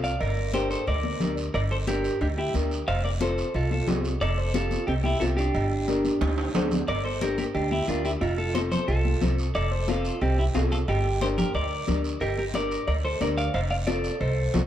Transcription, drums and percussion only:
0.04 short guiro
0.20 cowbell, long guiro
0.37 high conga
0.53 cowbell, high conga, short guiro
0.71 short guiro
0.87 cowbell, high conga, long guiro
1.04 high conga
1.20 cowbell, high conga, low conga, short guiro
1.37 short guiro
1.54 cowbell, long guiro
1.71 high conga
1.87 cowbell, high conga, short guiro
2.04 short guiro
2.21 cowbell, high conga, long guiro
2.54 cowbell, high conga, short guiro
2.71 short guiro
2.88 cowbell, long guiro
3.04 high conga
3.21 cowbell, high conga, short guiro
3.38 short guiro
3.54 cowbell, high conga, long guiro
3.71 high conga
3.88 cowbell, high conga, low conga, low timbale, short guiro
4.04 short guiro
4.21 cowbell, long guiro
4.38 high conga
4.54 cowbell, high conga, short guiro
4.71 high conga, short guiro
4.88 cowbell, high conga, long guiro
5.04 high conga
5.21 cowbell, high conga, short guiro
5.38 short guiro
5.55 cowbell, long guiro
5.71 high conga
5.88 cowbell, high conga, short guiro
6.05 high conga, short guiro
6.21 cowbell, high conga, high timbale, long guiro
6.38 high timbale
6.55 cowbell, low conga, low timbale, short guiro
6.71 low conga, low timbale, short guiro
6.88 cowbell, long guiro
7.05 high conga
7.21 cowbell, high conga, short guiro
7.38 high conga, short guiro
7.55 cowbell, high conga, long guiro
7.72 high conga
7.88 cowbell, high conga, short guiro
8.05 short guiro
8.21 cowbell, long guiro
8.38 high conga
8.55 cowbell, high conga, short guiro
8.71 high conga, low conga, short guiro
8.88 cowbell, high conga, long guiro
9.05 high conga
9.21 cowbell, high conga, low conga, short guiro
9.38 short guiro
9.55 cowbell, long guiro
9.71 high conga
9.88 cowbell, high conga, short guiro
10.05 short guiro
10.21 cowbell, high conga, long guiro
10.55 cowbell, high conga, low timbale, short guiro
10.71 short guiro
10.88 cowbell, long guiro
11.05 high conga
11.21 cowbell, high conga, short guiro
11.38 high conga, low conga, short guiro
11.54 cowbell, high conga, long guiro
11.88 cowbell, high conga, low conga, short guiro
12.04 short guiro
12.21 cowbell, long guiro
12.37 high conga
12.54 cowbell, high conga, short guiro
12.71 short guiro
12.88 cowbell, high conga, long guiro
13.21 cowbell, high conga, short guiro
13.37 short guiro
13.54 cowbell, long guiro
13.71 high conga
13.87 cowbell, high conga, short guiro
14.04 short guiro
14.20 cowbell, high conga, long guiro
14.54 cowbell, high conga, low conga, low timbale, short guiro

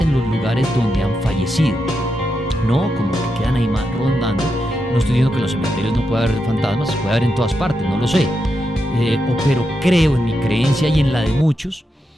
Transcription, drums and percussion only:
0.01 kick, closed hi-hat
0.63 snare, closed hi-hat
0.95 kick
1.26 kick, closed hi-hat
1.88 snare, closed hi-hat
2.50 kick, closed hi-hat
3.13 snare, closed hi-hat
3.45 kick
3.76 kick, closed hi-hat
4.39 snare, closed hi-hat
5.01 kick, closed hi-hat
5.64 snare, closed hi-hat
5.95 kick
6.26 kick, closed hi-hat
6.89 snare, closed hi-hat
7.51 kick, closed hi-hat
8.14 snare, closed hi-hat
8.45 kick
8.76 kick, closed hi-hat
9.39 snare, closed hi-hat
10.01 kick, closed hi-hat
10.64 snare, closed hi-hat
10.95 kick
11.26 kick, closed hi-hat

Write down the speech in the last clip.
en los lugares donde han fallecido. No, como que quedan ahí rondando. No estoy diciendo que en los cementerios no puede haber fantasmas, puede haber en todas partes, no lo sé. Eh, pero creo en mi creencia y en la de muchos